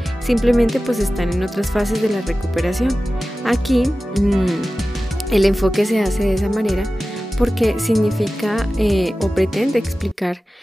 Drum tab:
HH |xxxxxxxxxxxxxxxx|xxxxxxxxxxxxxxxx|xxxxxxxxxxxxxxxx|xxxxxxxxxxxxxxxx|
SD |----o-------oo--|----o-------oooo|----o-------oo--|----o-------o---|
BD |o-------o-o-----|o-----o-o-o---o-|o-------o-o-----|o-------o-o---o-|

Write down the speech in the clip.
Simplemente pues están en otras fases de la recuperación. Aquí mm, el enfoque se hace de esa manera porque significa eh, o pretende explicar